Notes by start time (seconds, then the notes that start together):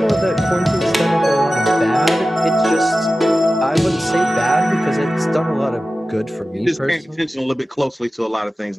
Already playing: E3 A3 E4 F#4 A4 C#5
0.09 E5, kick
0.38 F#5, kick
0.66 E5, kick
0.81 E4 F#4 A4 C#5
0.94 E4 F#4 A4 C#5 G#5, finger snap
1.23 C#5
1.51 F#5
1.66 E4 F#4 A4 C#5
1.94 E5
2.07 E4 F#4 A4 B4, finger snap
2.36 E5
2.64 E4 F#4 A4 C#5 F#5
2.92 E5
3.21 E4 F#4 A4 B4 E5
3.75 E3 A3 E4 F#4 A4 F#5, kick, crash
3.79 C#5